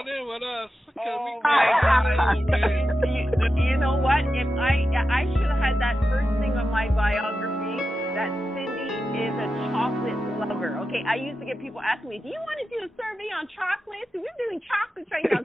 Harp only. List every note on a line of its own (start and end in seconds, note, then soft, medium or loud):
1.83 2.55 E5 medium
2.49 3.64 D#5 medium
3.58 5.30 E5 medium
4.26 6.17 C#5 medium
5.35 6.08 E5 medium
6.02 7.19 D#5 medium
7.13 8.85 E5 medium
7.78 9.69 C#5 medium
8.67 8.95 A4 medium
8.89 11.16 G#4 medium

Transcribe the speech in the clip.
on in with us. Oh we my God. you, you, you know what? If I I should have had that first thing on my biography that Cindy is a chocolate lover. Okay, I used to get people asking me, "Do you want to do a survey on chocolates? We're doing chocolates right now.